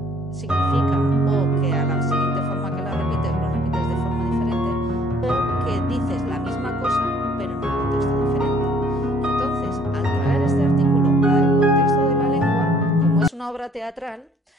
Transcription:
0.00 0.53 G#1 medium
0.00 0.50 G#2 medium
0.00 0.91 F#3 soft
0.00 0.52 G#3 soft
0.00 0.53 B3 soft
0.00 1.51 F#4 medium
0.00 0.54 G#4 medium
0.00 2.66 C#5 medium
0.49 2.95 F#2 medium
0.49 2.11 D#5 medium
0.49 2.10 D#6 medium
0.71 2.96 C#3 soft
0.92 2.70 F#3 soft
1.12 2.51 A#3 soft
1.32 2.30 F4 soft
1.52 1.90 F#4 soft
1.71 2.10 A#4 medium
1.71 5.63 F5 medium
1.71 5.62 F6 medium
1.91 3.91 F#4 soft
2.11 3.73 A#4 medium
2.11 5.29 D#5 medium
2.11 3.48 D#6 medium
2.31 3.72 F4 soft
2.52 3.52 A#3 soft
2.72 3.32 F#3 soft
2.92 5.31 D#2 medium
2.92 4.51 C#5 medium
2.92 4.50 C#6 medium
3.12 5.09 A#2 soft
3.33 4.88 F#3 soft
3.53 4.30 A#3 soft
3.73 4.10 F4 soft
3.73 6.45 A#4 medium
3.73 7.63 A#5 medium
3.92 6.26 F#4 soft
4.11 4.50 F4 soft
4.31 4.69 A#3 soft
4.51 6.07 F4 soft
4.51 5.33 C#5 medium
4.51 5.32 C#6 medium
4.71 5.87 A#3 soft
4.89 5.67 F#3 soft
5.10 5.32 A#2 soft
5.28 7.64 B1 medium
5.28 6.85 D#5 medium
5.28 6.83 D#6 medium
5.49 7.64 F#2 soft
5.68 7.42 F#3 soft
5.88 7.22 A#3 soft
6.08 7.03 F4 soft
6.28 6.64 F#4 soft
6.46 6.83 A#4 medium
6.46 7.65 F5 medium
6.46 7.64 F6 medium
6.65 8.59 F#4 soft
6.84 7.64 A#4 medium
6.84 9.23 D#5 medium
6.84 9.22 D#6 medium
7.04 7.64 F4 soft
7.23 7.64 A#3 soft
7.43 8.00 F#3 soft
7.62 10.08 C#2 medium
7.62 11.41 C#5 medium
7.62 11.53 C#6 medium
7.82 9.83 G#2 soft
8.01 9.63 F#3 soft
8.21 9.01 B3 soft
8.39 8.81 D#4 soft
8.39 12.31 A#4 medium
8.39 10.04 A#5 medium
8.61 12.45 F#4 soft
8.82 9.22 D#4 soft
9.03 9.42 B3 soft
9.23 10.08 D#4 soft
9.23 10.09 D#5 medium
9.23 10.09 D#6 medium
9.43 10.08 B3 soft
9.64 12.45 F#3 soft
9.85 10.08 G#2 soft
10.04 12.44 F#2 medium
10.04 12.45 A#5 medium
10.04 12.44 A#6 medium
10.24 12.44 C#3 soft
10.44 12.19 F3 soft
10.65 11.99 G#3 soft
10.84 11.79 C#4 soft
11.04 12.44 F4 soft
11.22 11.60 G#4 soft
11.22 12.45 F#5 medium
11.22 12.44 F#6 medium
11.42 13.28 C#5 soft
11.61 13.28 G#4 medium
11.61 13.28 G#5 medium
11.61 13.28 G#6 medium
11.80 13.00 C#4 soft
12.00 12.80 G#3 soft
12.20 12.44 F3 soft
12.41 13.28 A2 medium
12.41 13.28 A5 medium
12.41 13.28 A6 medium
12.61 13.28 E3 soft
12.81 13.28 G#3 soft
13.01 13.28 C#4 soft
13.21 13.28 E4 medium
13.21 13.28 F#5 medium
13.21 13.28 F#6 medium

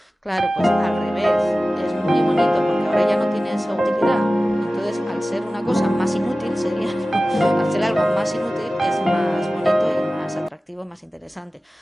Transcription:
0.38 0.57 G5 medium
0.59 3.99 F2 soft
0.59 2.03 F3 soft
0.59 3.97 C4 medium
0.59 3.97 F4 medium
0.59 3.97 C5 medium
0.59 0.63 D#5 medium
0.63 5.65 G#3 medium
0.63 4.01 G#3 soft
0.63 3.98 D#4 soft
0.63 4.03 D#4 soft
0.63 1.23 G#4 medium
0.63 1.24 C5 medium
0.63 1.23 F5 medium
0.69 2.07 G5 soft
1.24 2.37 G#4 soft
1.24 2.37 C5 medium
1.24 2.09 D#5 medium
2.04 4.02 D#3 soft
2.04 4.01 F3 soft
2.04 4.02 C4 soft
2.04 4.03 F4 soft
2.08 2.31 G5 medium
2.38 2.92 G#4 medium
2.38 2.93 C5 medium
2.38 2.95 F5 medium
2.93 3.98 G#4 medium
2.93 3.77 C5 soft
2.93 3.78 D#5 medium
3.79 4.03 C5 medium
4.01 5.66 A#2 soft
4.01 5.69 F3 soft
4.01 5.71 G#3 soft
4.01 5.68 A#3 medium
4.01 5.68 C#4 medium
4.01 5.66 C#4 soft
4.01 10.48 F4 medium
4.01 5.67 F4 soft
4.01 5.68 A#4 medium
4.01 5.66 A#4 medium
4.06 5.72 C5 soft
5.65 7.35 D#2 soft
5.65 7.36 A#2 soft
5.70 7.38 F3 soft
5.70 7.36 G3 medium
5.70 7.38 G3 soft
5.70 7.36 C#4 medium
5.70 7.39 C#4 soft
5.70 10.48 D#4 medium
5.70 10.48 C5 medium
5.76 7.41 C5 medium
7.13 7.36 G5 medium
7.34 10.48 G#2 soft
7.34 10.48 D#3 soft
7.34 10.48 D#3 medium
7.39 10.48 C3 medium
7.39 9.04 F3 soft
7.39 10.48 C4 soft
7.39 7.98 C5 soft
7.39 7.99 F5 medium
7.44 10.48 A#4 soft
7.96 9.07 C5 medium
7.96 8.82 D#5 medium
8.80 9.04 G5 medium
9.05 10.48 F3 soft
9.05 10.48 G3 soft
9.05 10.48 D#4 soft
9.05 9.65 C5 soft
9.05 9.60 F5 medium
9.66 10.48 C5 soft
9.66 10.48 D#5 medium

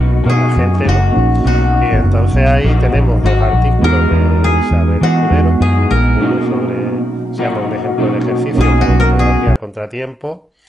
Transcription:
0.00 0.20 B1 medium
0.00 0.24 A#3 soft
0.00 1.11 B3 medium
0.00 1.11 C#4 medium
0.00 0.25 D#4 soft
0.00 1.12 D#4 medium
0.00 0.25 F#4 soft
0.00 0.60 F#4 medium
0.00 1.13 F#4 medium
0.00 1.17 B4 medium
0.24 0.58 B2 loud
0.24 0.83 F#3 medium
0.24 0.83 A#3 medium
0.24 0.85 D#4 medium
0.24 0.85 F#4 medium
0.30 2.27 G#4 medium
0.56 0.80 F#2 medium
0.84 1.10 F#1 medium
0.84 1.44 F#3 soft
0.84 1.44 A#3 medium
0.84 1.46 D#4 soft
0.84 1.45 F#4 medium
0.89 1.47 F#4 medium
1.12 3.48 A#3 medium
1.12 3.48 C#4 medium
1.12 3.49 D#4 medium
1.16 1.40 A#1 medium
1.16 3.50 F#4 medium
1.44 1.82 B1 medium
1.44 2.64 B2 medium
1.44 2.63 F#3 medium
1.44 2.63 A#3 medium
1.44 2.65 D#4 medium
1.44 3.25 F#4 medium
1.44 2.65 F#4 medium
1.92 2.02 G#1 medium
2.04 2.28 F#1 medium
2.33 2.57 B1 medium
2.64 2.88 A#1 medium
2.64 3.22 F#3 medium
2.64 3.23 A#3 medium
2.64 3.25 D#4 medium
2.64 3.24 F#4 medium
2.94 3.18 A#1 medium
3.23 3.47 G#1 medium
3.23 3.81 F#3 medium
3.23 3.82 A#3 soft
3.23 3.83 D#4 medium
3.23 3.84 F#4 medium
3.23 5.03 F#4 medium
3.53 3.77 A#1 medium
3.79 4.06 E2 loud
3.79 5.00 E3 medium
3.79 5.26 G#3 medium
3.79 5.27 B3 medium
3.79 5.02 B3 medium
3.79 5.28 D#4 medium
3.84 5.03 D#4 medium
3.84 5.29 F#4 medium
3.84 5.02 G#4 medium
3.84 5.68 A#4 loud
4.11 4.59 E2 medium
4.44 5.62 G#4 medium
4.71 4.95 E2 medium
5.01 5.59 E3 medium
5.01 5.25 E3 loud
5.01 5.61 B3 medium
5.01 5.61 D#4 medium
5.01 7.14 F#4 medium
5.01 5.61 G#4 medium
5.30 5.55 E2 medium
5.30 6.20 G#3 soft
5.30 6.21 B3 soft
5.30 6.21 D#4 soft
5.30 6.21 F#4 soft
5.60 5.85 F#2 medium
5.60 6.19 E3 medium
5.60 6.20 B3 medium
5.60 6.21 D#4 medium
5.60 7.59 G#4 medium
5.60 6.21 G#4 medium
5.91 6.15 A#1 medium
5.91 7.95 A#4 medium
6.19 7.38 B2 medium
6.19 7.95 B2 medium
6.19 7.38 F#3 medium
6.19 7.95 A#3 medium
6.19 7.38 A#3 medium
6.19 7.96 C#4 medium
6.19 7.39 D#4 medium
6.19 7.96 D#4 medium
6.19 7.40 F#4 medium
6.24 6.29 E4 medium
6.31 7.98 F#4 medium
7.38 7.98 F#3 medium
7.38 7.99 A#3 medium
7.38 8.00 D#4 medium
7.38 8.00 F#4 medium
7.97 8.57 B2 medium
7.97 8.57 F#3 medium
7.97 8.54 A#3 medium
7.97 8.58 A#3 medium
7.97 8.55 C#4 soft
7.97 8.56 D#4 medium
7.97 8.59 D#4 medium
7.97 8.59 F#4 medium
7.97 8.60 F#4 medium
8.55 8.82 B1 loud
8.55 9.56 B2 medium
8.55 9.56 F#3 medium
8.55 9.56 A#3 medium
8.55 9.56 C#4 medium
8.55 9.56 D#4 medium
8.59 9.56 A#3 medium
8.59 9.56 D#4 medium
8.59 9.56 F#4 medium
8.59 9.19 G#4 medium
8.81 9.56 F#4 medium
8.88 9.36 B1 medium
9.00 9.06 A#4 medium
9.19 9.56 G#4 medium
9.47 9.56 B1 medium

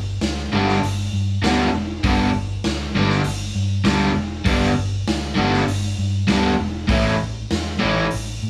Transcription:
0.00 0.17 G1 medium
0.21 0.47 D2 medium
0.21 snare loud
0.21 open hi-hat medium
0.52 0.77 G1 medium
0.52 0.76 G2 medium
0.52 0.77 D3 medium
0.52 0.77 G3 medium
0.52 0.77 B3 medium
0.52 0.78 D4 medium
0.68 snare soft
0.82 1.08 G1 medium
0.82 open hi-hat medium
1.13 1.38 G2 medium
1.42 1.68 D2 medium
1.42 1.67 G2 medium
1.42 1.68 D3 medium
1.42 1.68 G3 medium
1.42 1.68 B3 medium
1.42 1.69 D4 medium
1.42 snare loud
1.42 open hi-hat medium
1.73 1.99 E1 medium
2.04 2.29 G1 medium
2.04 2.28 G2 medium
2.04 2.28 D3 medium
2.04 2.29 G3 medium
2.04 2.29 B3 medium
2.04 kick loud
2.04 open hi-hat medium
2.08 2.30 D4 loud
2.34 2.60 G1 medium
2.64 2.91 D2 medium
2.64 snare loud
2.64 open hi-hat medium
2.95 3.20 G1 medium
2.95 3.19 G2 medium
2.95 3.19 D3 medium
2.95 3.20 G3 medium
2.95 3.20 B3 medium
2.95 3.21 D4 medium
3.10 snare soft
3.24 3.51 G1 medium
3.24 open hi-hat medium
3.55 3.80 G2 medium
3.84 4.11 D2 medium
3.84 4.09 G2 medium
3.84 4.10 D3 medium
3.84 4.10 G3 medium
3.84 4.10 B3 medium
3.84 4.11 D4 medium
3.84 snare loud
3.84 open hi-hat medium
4.15 4.41 E1 medium
4.45 4.71 G1 medium
4.45 4.70 G2 loud
4.45 4.70 D3 loud
4.45 4.71 G3 medium
4.45 4.71 B3 loud
4.45 4.71 D4 loud
4.45 kick loud
4.45 open hi-hat medium
4.77 5.03 G1 medium
5.07 5.33 D2 medium
5.07 snare loud
5.07 open hi-hat medium
5.35 5.63 G1 medium
5.35 5.61 G2 medium
5.35 5.62 D3 medium
5.35 5.62 G3 medium
5.35 5.62 B3 loud
5.35 5.63 D4 medium
5.53 snare soft
5.68 5.93 G1 medium
5.68 open hi-hat medium
5.99 6.24 G2 medium
6.27 6.55 D2 medium
6.27 6.52 G2 medium
6.27 6.53 D3 medium
6.27 6.53 G3 medium
6.27 6.54 B3 medium
6.27 6.54 D4 loud
6.27 snare loud
6.27 open hi-hat medium
6.60 6.85 E1 medium
6.88 7.15 A1 medium
6.88 7.13 A2 loud
6.88 7.14 E3 loud
6.88 7.14 A3 loud
6.88 7.14 C#4 medium
6.88 7.15 E4 loud
6.88 kick loud
6.88 open hi-hat medium
7.22 7.46 A1 medium
7.50 7.77 E2 medium
7.50 snare loud
7.50 open hi-hat soft
7.79 8.04 A2 medium
7.79 8.04 E3 medium
7.79 8.05 A3 loud
7.79 8.05 C#4 loud
7.79 8.05 E4 loud
7.83 8.08 A1 medium
8.11 8.38 A1 medium
8.11 open hi-hat medium
8.43 8.49 A2 medium

